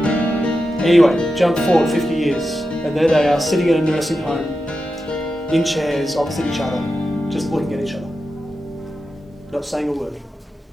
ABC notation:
X:1
M:4/4
L:1/8
Q:1/4=75
K:Gm
V:1 name="Steel-string acoustic guitar"
[C,G,B,EB] [B,EB] [G,B,EB] [B,EB] [C,G,B,EB] [B,EB] [G,B,EB] [B,EB] | [_A,CEB] [CEB] [A,CEB] [CEB] [A,CEB] [CEB] [A,CEB] [CEB] | [G,,D,G,B,DA]8 |]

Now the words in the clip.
Anyway, jump forward 50 years, and there they are sitting in a nursing home in chairs opposite each other, just looking at each other, not saying a word.